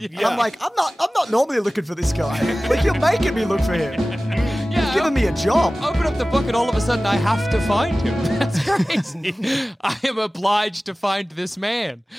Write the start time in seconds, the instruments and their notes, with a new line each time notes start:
0.47 closed hi-hat
0.86 closed hi-hat
1.25 closed hi-hat
1.64 closed hi-hat
2.02 upright bass A1, steel-string acoustic guitar A2 E3 A3 C#4 E4, kick, closed hi-hat
2.21 steel-string acoustic guitar A3 C#4 E4, closed hi-hat
2.41 upright bass C#2, steel-string acoustic guitar E3 A3 C#4 E4, tenor saxophone E4, snare, closed hi-hat
2.55 tenor saxophone F#4
2.60 steel-string acoustic guitar A3 C#4 E4, closed hi-hat
2.67 tenor saxophone E4
2.81 upright bass G#2, steel-string acoustic guitar A2 E3 A3 C#4 E4, tenor saxophone E4, kick, closed hi-hat
2.94 tenor saxophone F#4
3.00 steel-string acoustic guitar A3 C#4 E4, closed hi-hat
3.08 tenor saxophone E4
3.19 upright bass F#2, steel-string acoustic guitar E3 A3 C#4 E4, tenor saxophone E4, kick, snare, closed hi-hat
3.34 tenor saxophone F#4
3.39 steel-string acoustic guitar A3 C#4 E4, closed hi-hat
3.46 tenor saxophone E4
3.58 upright bass E2, steel-string acoustic guitar A2 E3 A3 C#4 E4, tenor saxophone E4, kick, closed hi-hat
3.78 steel-string acoustic guitar A3 C#4 E4, closed hi-hat
3.97 upright bass A2, steel-string acoustic guitar E3 A3 C#4 E4, snare, closed hi-hat
4.17 steel-string acoustic guitar A3 C#4 E4, closed hi-hat
4.37 upright bass G#2, steel-string acoustic guitar A2 E3 A3 C#4 E4, kick, closed hi-hat
4.57 steel-string acoustic guitar A3 C#4 E4, closed hi-hat
4.76 upright bass F#2, steel-string acoustic guitar E3 A3 C#4 E4, kick, snare, closed hi-hat
4.96 steel-string acoustic guitar A3 C#4 E4, muted upright bass stroke, closed hi-hat
5.15 upright bass E2, steel-string acoustic guitar E2 B2 E3 G#3 D4 E4, kick, closed hi-hat
5.35 steel-string acoustic guitar E3 G#3 D4 E4, snare, closed hi-hat
5.55 upright bass D2, steel-string acoustic guitar E3 G#3 D4 E4, tenor saxophone E4, snare, closed hi-hat
5.68 tenor saxophone F#4
5.74 steel-string acoustic guitar E3 G#3 D4 E4, closed hi-hat
5.81 tenor saxophone E4
5.93 upright bass C#2, steel-string acoustic guitar E2 B2 E3 G#3 D4 E4, tenor saxophone E4, kick, closed hi-hat
6.07 tenor saxophone F#4
6.13 steel-string acoustic guitar E3 G#3 D4 E4, closed hi-hat
6.20 tenor saxophone E4
6.32 upright bass B1, steel-string acoustic guitar E3 G#3 D4 E4, tenor saxophone E4, kick, snare, closed hi-hat
6.46 tenor saxophone F#4
6.51 steel-string acoustic guitar E3 G#3 D4 E4, muted upright bass stroke, closed hi-hat
6.60 tenor saxophone E4
6.72 upright bass A1, steel-string acoustic guitar A2 E3 A3 C#4 E4, tenor saxophone A4, kick, closed hi-hat
6.92 steel-string acoustic guitar A3 C#4 E4, snare, closed hi-hat
7.11 upright bass G#1, steel-string acoustic guitar E3 A3 C#4 E4, snare, closed hi-hat
7.31 steel-string acoustic guitar A3 C#4 E4, tenor saxophone B4, closed hi-hat
7.51 upright bass F#1, steel-string acoustic guitar A2 E3 A3 C#4 E4, kick, snare
7.65 snare
7.71 steel-string acoustic guitar A3 C#4 E4, tenor saxophone A4
7.90 upright bass E1, steel-string acoustic guitar E3 A3 C#4 E4, tenor saxophone E4, kick, snare
8.04 snare
8.10 steel-string acoustic guitar A3 C#4 E4, tenor saxophone C#4
8.17 snare
8.29 upright bass A1, steel-string acoustic guitar A2 E3 A3 C#4 E4, tenor saxophone C#4, snare